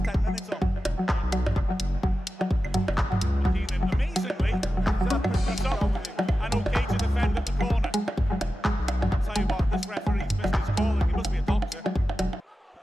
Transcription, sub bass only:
0.14 F#1
0.85 E1
1.23 B1
1.46 A1
1.56 F#1
1.80 F#1
2.03 F#1
2.64 F#1
2.88 F#1
3.21 C#2
3.69 F#1
3.92 F#1
4.63 E1
5.01 A1
5.10 B1
5.34 F#1
5.58 F#1
5.81 F#1
6.42 F#1
6.66 F#1
6.99 C#2
7.47 F#1
7.70 F#1
8.41 E1
8.79 B1
9.02 A1
9.12 F#1
9.36 F#1
9.59 F#1
10.20 F#1
10.44 F#1
10.77 C#2
11.25 F#1
11.48 F#1
12.19 E1

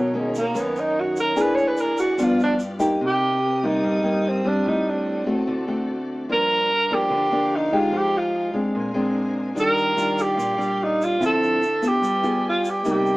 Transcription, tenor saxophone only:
Already playing: F#3
0.18 G#3
0.38 A#3
0.59 B3
0.79 D#4
1.00 F#4
1.20 A#4
1.41 B4
1.55 C#5
1.67 B4
1.80 A#4
2.00 F#4
2.23 F4
2.43 D4
3.06 G4
3.66 D#4
4.28 C4
4.47 D4
4.68 D#4
4.89 D4
6.32 A#4
6.94 G4
7.56 D#4
7.77 F4
7.97 G4
8.18 F4
9.60 A#4
10.22 G4
10.84 D#4
11.04 F4
11.26 A4
11.88 G4
12.49 F4
12.70 G4
12.91 G4

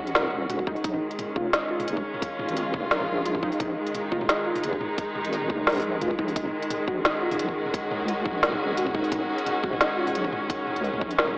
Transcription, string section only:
Already playing: D#3 G#3 C#4 F#4
0.84 D#3
0.96 G#3
1.19 C#4
2.12 F4
3.95 D#4
4.41 D#4
6.86 C#4
7.14 F#4

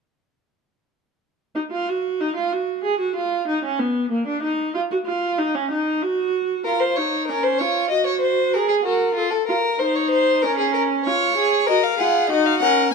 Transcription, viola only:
1.55 D#4
1.71 F4
1.89 F#4
2.20 D#4
2.36 F4
2.53 F#4
2.84 G#4
2.99 F#4
3.16 F4
3.48 D#4
3.64 C#4
3.79 B3
4.11 A#3
4.27 D4
4.43 D#4
4.74 F4
4.91 F#4
5.06 F4
5.38 D#4
5.55 C#4
5.71 D#4
6.02 F#4
6.66 F4
6.97 D#4
7.29 C#4
7.60 F4
7.91 F#4
8.55 G#4
8.86 A#4
9.18 A4
9.49 F4
9.80 D#4
10.44 C#4
11.07 F4
11.37 G#4
11.69 F#4
11.99 F4
12.31 D#4
12.62 C#4

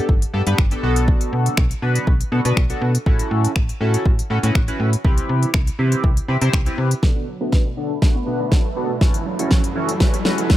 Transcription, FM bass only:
0.09 G1
0.34 G2
0.47 G2
0.58 G1
0.83 B1
1.33 B2
1.58 B1
1.82 B2
2.07 B1
2.32 B2
2.45 B2
2.57 B1
2.82 B2
3.06 A1
3.31 A2
3.56 A1
3.81 A2
4.05 A1
4.30 A2
4.43 A2
4.55 A1
4.80 A2
5.04 C2
5.29 C3
5.54 C2
5.79 C3
6.04 C2
6.28 C3
6.42 C3
6.53 C2
6.78 C3

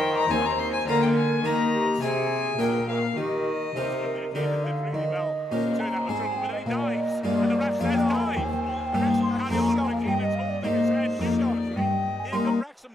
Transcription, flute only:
Already playing: C5
0.88 A#4
1.45 A#4
1.73 G4
2.01 G#4
2.59 A#4
3.17 G4
3.76 C5
4.06 A#4
4.35 D5
4.64 F5
4.93 D#5
5.80 A#5
6.09 G#5
6.38 G5
6.52 D#5
6.66 F5
6.81 D5
6.94 D#5
7.24 D5
7.80 F5
7.95 G5
8.08 G#5
8.36 G5
8.44 G#5
8.52 G5
8.61 G#5
8.69 G5
8.77 G#5
8.86 G5
9.23 C6
9.51 A#5
9.79 G#5
9.93 F5
10.07 G5
10.22 D#5
10.35 F5
10.50 D5
10.63 D#5
11.77 G5
12.19 G#5
12.32 C6
12.46 A#5
12.60 C6

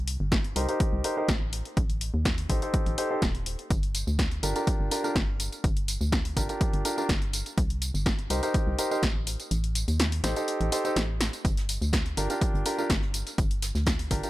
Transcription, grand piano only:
0.56 D#4 G4 A#4 C5
0.69 D#4 G4 A#4 C5
1.04 D#4 G4 A#4 C5
1.17 D#4 G4 A#4 C5
2.50 D#4 G4 A4 C5
2.62 D#4 G4 A4 C5
2.98 D#4 G4 A4 C5
3.11 D#4 G4 A4 C5
4.43 D4 F4 G4 A#4
4.56 D4 F4 G4 A#4
4.91 D4 F4 G4 A#4
5.04 D4 F4 G4 A#4
6.37 D4 F4 G4 A#4
6.49 D4 F4 G4 A#4
6.85 D4 F4 G4 A#4
6.98 D4 F4 G4 A#4
8.30 D#4 G4 A#4 C5
8.43 D#4 G4 A#4 C5
8.79 D#4 G4 A#4 C5
8.91 D#4 G4 A#4 C5
10.24 D#4 G4 A4 C5
10.36 D#4 G4 A4 C5
10.72 D#4 G4 A4 C5
10.85 D#4 G4 A4 C5
12.17 D4 F4 G4 A#4
12.30 D4 F4 G4 A#4
12.66 D4 F4 G4 A#4
12.78 D4 F4 G4 A#4
14.11 D4 F4 G4 A#4
14.23 D4 F4 G4 A#4

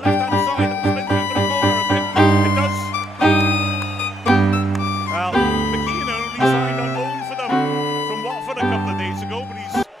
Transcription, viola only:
0.06 D4
0.32 D4
0.58 D4
0.84 D4
1.10 D4
1.35 D4
1.62 D4
1.90 D4
2.16 D#4
3.21 D#4
4.26 B3
5.32 B3
6.40 C4
7.48 C4
8.59 B3
9.74 B3

